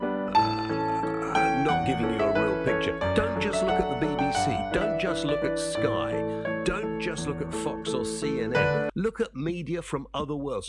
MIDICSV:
0, 0, Header, 1, 2, 480
1, 0, Start_track
1, 0, Tempo, 668896
1, 254, Time_signature, 4, 2, 24, 8
1, 3134, Tempo, 696864
1, 6255, End_track
2, 0, Start_track
2, 0, Title_t, "Grand piano"
2, 0, Program_c, 0, 0
2, 0, Note_on_c, 0, 83, 106
2, 15, Note_on_c, 0, 55, 47
2, 19, Note_on_c, 0, 59, 48
2, 22, Note_on_c, 0, 62, 55
2, 187, Note_off_c, 0, 55, 0
2, 190, Note_off_c, 0, 59, 0
2, 192, Note_off_c, 0, 62, 0
2, 221, Note_off_c, 0, 83, 0
2, 250, Note_on_c, 0, 81, 102
2, 259, Note_on_c, 0, 45, 64
2, 490, Note_off_c, 0, 45, 0
2, 498, Note_on_c, 0, 52, 47
2, 499, Note_on_c, 0, 61, 47
2, 499, Note_on_c, 0, 69, 51
2, 669, Note_off_c, 0, 52, 0
2, 670, Note_off_c, 0, 61, 0
2, 670, Note_off_c, 0, 69, 0
2, 737, Note_on_c, 0, 52, 45
2, 738, Note_on_c, 0, 69, 52
2, 739, Note_on_c, 0, 61, 43
2, 908, Note_off_c, 0, 52, 0
2, 909, Note_off_c, 0, 69, 0
2, 910, Note_off_c, 0, 61, 0
2, 943, Note_off_c, 0, 81, 0
2, 969, Note_on_c, 0, 79, 99
2, 973, Note_on_c, 0, 52, 46
2, 976, Note_on_c, 0, 61, 47
2, 980, Note_on_c, 0, 69, 56
2, 1147, Note_off_c, 0, 52, 0
2, 1148, Note_off_c, 0, 61, 0
2, 1151, Note_off_c, 0, 69, 0
2, 1209, Note_on_c, 0, 78, 90
2, 1212, Note_off_c, 0, 79, 0
2, 1215, Note_on_c, 0, 40, 56
2, 1447, Note_off_c, 0, 40, 0
2, 1451, Note_on_c, 0, 52, 50
2, 1457, Note_on_c, 0, 61, 49
2, 1461, Note_on_c, 0, 69, 54
2, 1570, Note_off_c, 0, 78, 0
2, 1575, Note_on_c, 0, 76, 86
2, 1623, Note_off_c, 0, 52, 0
2, 1627, Note_off_c, 0, 61, 0
2, 1629, Note_off_c, 0, 69, 0
2, 1689, Note_on_c, 0, 71, 88
2, 1692, Note_off_c, 0, 76, 0
2, 1696, Note_on_c, 0, 52, 47
2, 1697, Note_on_c, 0, 61, 45
2, 1702, Note_on_c, 0, 69, 49
2, 1866, Note_off_c, 0, 52, 0
2, 1867, Note_off_c, 0, 61, 0
2, 1870, Note_off_c, 0, 69, 0
2, 1918, Note_on_c, 0, 73, 70
2, 1927, Note_on_c, 0, 52, 45
2, 1929, Note_off_c, 0, 71, 0
2, 1929, Note_on_c, 0, 61, 45
2, 1931, Note_on_c, 0, 69, 49
2, 2101, Note_off_c, 0, 52, 0
2, 2103, Note_off_c, 0, 61, 0
2, 2104, Note_off_c, 0, 69, 0
2, 2140, Note_off_c, 0, 73, 0
2, 2161, Note_on_c, 0, 74, 87
2, 2167, Note_on_c, 0, 42, 61
2, 2381, Note_off_c, 0, 74, 0
2, 2403, Note_off_c, 0, 42, 0
2, 2407, Note_on_c, 0, 54, 43
2, 2411, Note_on_c, 0, 62, 43
2, 2415, Note_on_c, 0, 69, 48
2, 2534, Note_on_c, 0, 76, 85
2, 2582, Note_off_c, 0, 54, 0
2, 2585, Note_off_c, 0, 62, 0
2, 2588, Note_off_c, 0, 69, 0
2, 2642, Note_on_c, 0, 78, 82
2, 2647, Note_on_c, 0, 54, 41
2, 2653, Note_on_c, 0, 62, 40
2, 2654, Note_off_c, 0, 76, 0
2, 2657, Note_on_c, 0, 69, 45
2, 2822, Note_off_c, 0, 54, 0
2, 2826, Note_off_c, 0, 62, 0
2, 2829, Note_off_c, 0, 69, 0
2, 2891, Note_on_c, 0, 54, 42
2, 2895, Note_on_c, 0, 62, 45
2, 2896, Note_on_c, 0, 69, 47
2, 2980, Note_off_c, 0, 78, 0
2, 3004, Note_on_c, 0, 79, 77
2, 3065, Note_off_c, 0, 54, 0
2, 3068, Note_off_c, 0, 62, 0
2, 3069, Note_off_c, 0, 69, 0
2, 3120, Note_on_c, 0, 78, 86
2, 3129, Note_on_c, 0, 43, 54
2, 3130, Note_off_c, 0, 79, 0
2, 3359, Note_off_c, 0, 43, 0
2, 3371, Note_on_c, 0, 62, 41
2, 3372, Note_on_c, 0, 52, 40
2, 3376, Note_on_c, 0, 71, 44
2, 3440, Note_off_c, 0, 78, 0
2, 3440, Note_on_c, 0, 76, 75
2, 3541, Note_off_c, 0, 62, 0
2, 3542, Note_off_c, 0, 52, 0
2, 3544, Note_off_c, 0, 71, 0
2, 3614, Note_on_c, 0, 52, 41
2, 3617, Note_on_c, 0, 62, 36
2, 3621, Note_on_c, 0, 71, 41
2, 3762, Note_off_c, 0, 76, 0
2, 3767, Note_on_c, 0, 74, 72
2, 3784, Note_off_c, 0, 52, 0
2, 3785, Note_off_c, 0, 62, 0
2, 3789, Note_off_c, 0, 71, 0
2, 3856, Note_on_c, 0, 52, 40
2, 3858, Note_on_c, 0, 62, 38
2, 3861, Note_on_c, 0, 71, 41
2, 4026, Note_off_c, 0, 52, 0
2, 4028, Note_off_c, 0, 62, 0
2, 4030, Note_off_c, 0, 71, 0
2, 4076, Note_off_c, 0, 74, 0
2, 4087, Note_on_c, 0, 74, 79
2, 4096, Note_on_c, 0, 45, 53
2, 4327, Note_off_c, 0, 45, 0
2, 4341, Note_on_c, 0, 52, 38
2, 4342, Note_on_c, 0, 57, 36
2, 4345, Note_on_c, 0, 69, 39
2, 4512, Note_off_c, 0, 52, 0
2, 4513, Note_off_c, 0, 57, 0
2, 4515, Note_off_c, 0, 69, 0
2, 4568, Note_on_c, 0, 73, 60
2, 4572, Note_off_c, 0, 74, 0
2, 4579, Note_on_c, 0, 52, 36
2, 4581, Note_on_c, 0, 57, 37
2, 4583, Note_on_c, 0, 69, 39
2, 4751, Note_off_c, 0, 52, 0
2, 4752, Note_off_c, 0, 57, 0
2, 4754, Note_off_c, 0, 69, 0
2, 4823, Note_on_c, 0, 52, 37
2, 4830, Note_on_c, 0, 57, 36
2, 4831, Note_on_c, 0, 69, 39
2, 4994, Note_off_c, 0, 52, 0
2, 4998, Note_off_c, 0, 57, 0
2, 4999, Note_off_c, 0, 69, 0
2, 5069, Note_on_c, 0, 40, 41
2, 5296, Note_off_c, 0, 40, 0
2, 5309, Note_on_c, 0, 52, 39
2, 5309, Note_on_c, 0, 57, 39
2, 5313, Note_on_c, 0, 69, 44
2, 5477, Note_off_c, 0, 52, 0
2, 5478, Note_off_c, 0, 57, 0
2, 5480, Note_off_c, 0, 69, 0
2, 5541, Note_on_c, 0, 52, 38
2, 5543, Note_on_c, 0, 57, 35
2, 5546, Note_on_c, 0, 69, 41
2, 5714, Note_off_c, 0, 52, 0
2, 5715, Note_off_c, 0, 57, 0
2, 5717, Note_off_c, 0, 69, 0
2, 5749, Note_off_c, 0, 73, 0
2, 5785, Note_on_c, 0, 52, 36
2, 5788, Note_on_c, 0, 57, 39
2, 5792, Note_on_c, 0, 69, 40
2, 5956, Note_off_c, 0, 52, 0
2, 5958, Note_off_c, 0, 57, 0
2, 5960, Note_off_c, 0, 69, 0
2, 6014, Note_on_c, 0, 71, 100
2, 6021, Note_on_c, 0, 50, 62
2, 6024, Note_on_c, 0, 62, 74
2, 6135, Note_off_c, 0, 50, 0
2, 6143, Note_on_c, 0, 57, 48
2, 6157, Note_off_c, 0, 71, 0
2, 6242, Note_off_c, 0, 62, 0
2, 6255, Note_off_c, 0, 57, 0
2, 6255, End_track
0, 0, End_of_file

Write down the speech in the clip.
uh, not giving you a real picture, don't just look at the BBC. Don't just look at Sky. Don't just look at Fox or CNN. Look at media from other worlds.